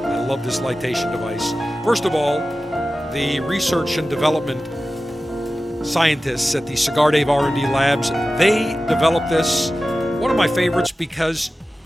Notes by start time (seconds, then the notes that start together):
0.04 A#1 F5
0.48 F3 D#4 A4 D#5
0.94 F3 D#4 A4 F5
1.38 A#1 A#5
1.60 G#5
1.84 F3 C#4 F4
2.04 F#5
2.28 F3 C#4 F4 F5
2.72 D#2 F5
2.93 D#5
3.19 D#3 C4 F#4
3.41 C#5
3.66 F2 D#3 A3 F4 C5
4.16 A#1 C5
4.70 C#3 A#3 F4 A#4
5.28 C#3 A#3 F4
5.81 A#1
6.34 C#3 A#3 F4
6.87 C#3 A#3 F4 F5
7.14 F#5
7.27 G#5
7.39 A#1 A#5
7.64 G#5
7.91 C#3 A#3 F4
8.02 F5
8.14 F#5
8.26 D#5
8.39 C#3 A#3 F4 F5
8.88 F2 F5
9.11 F#5
9.22 F5
9.33 C#3 A#3 F4 D#5
9.81 C#3 A#3 F4 C#5
10.28 A#1 C5
10.73 D#3 A3 F4 F5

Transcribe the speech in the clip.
I love this lightation device. First of all, the research and development scientists at the Cigar Dave R&D Labs, they developed this One of my favorites because,